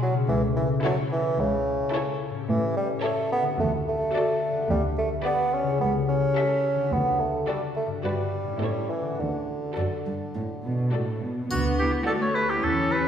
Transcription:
Already playing: B2 D4 E4 G#4 D5
0.02 F#3
0.11 C#3
0.15 C#4
0.20 E4
0.24 A4
0.29 C#2 E3
0.56 E3
0.84 F#3 E4 A4 C#5
1.12 E3
1.40 C#2 C#3
1.93 E4 A4 C#5
2.30 A2
2.35 C#4
2.39 G4
2.43 A4
2.49 A2 E3
2.77 G3
3.03 A3 G4 A4 C#5
3.32 B3
3.41 D3
3.45 D4
3.50 F#4
3.54 A4
3.58 D2 A3
3.88 A3
4.14 F#4 A4 D5
4.52 D3
4.56 D4
4.61 G4
4.65 B4
4.70 D2 G3
4.98 A3
5.25 B3 G4 B4 D5
5.54 C#4
5.63 C#3
5.67 E4
5.72 G4
5.76 C#2 A4
5.81 B3
6.09 C#4
6.37 G4 A4 E5
6.75 D3
6.79 D4
6.84 F#4
6.88 D2 A4
6.93 B3
7.21 A3
7.48 G3 F#4 A4 D5
7.76 A3
7.86 G2
7.91 D4
7.95 F#4
8.00 B4
8.04 G2 G3 F#4 B4 D5
8.43 A2
8.47 C#4
8.52 E4
8.56 A4
8.61 A2 E4 A4 C#5
8.90 E3
9.01 D3
9.05 D4
9.10 F#4
9.14 A4
9.19 D2 D3
9.77 F#2 F#4 A4 D5
10.06 G2
10.35 A2
10.64 B2
10.93 A2 F#4 A4 D5
11.22 B2
11.51 D2 D3 B3 D4 F#4, triangle
11.69 D4
11.78 E4 G4
11.88 A4
12.07 A3 F#4 A4 D5
12.22 A4 C#5
12.35 G4 B4
12.45 E4 F#4
12.50 G4
12.63 E2 E3 C#4 E4 A4
12.83 C#4
12.92 G4 B4
13.01 A4

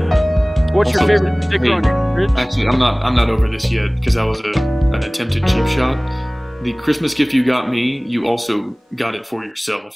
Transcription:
Already playing: E2 D#3 F#3 G#3 A#3 B4 C#5
0.11 D#5, kick
0.15 closed hi-hat
0.37 kick
0.56 D#2, kick, cross-stick, closed hi-hat
0.98 E2 D3 F#3 G#3 C#4 F#5, cross-stick, closed hi-hat
1.42 closed hi-hat
1.83 A1 F#3 B3 C#4 C#5, kick, closed hi-hat
2.29 kick, closed hi-hat
2.53 G#1
2.72 cross-stick, closed hi-hat
3.17 A1, kick, closed hi-hat
3.38 kick
3.63 B1, closed hi-hat
4.08 A1, kick, cross-stick, closed hi-hat
4.34 cross-stick
4.54 C2 E3 B3 D4, cross-stick, closed hi-hat
4.81 C2, kick
5.02 closed hi-hat
5.29 F#1, closed hi-hat
5.43 F#3
5.48 B1 B3, kick, ride
5.52 D#4
5.57 A#4

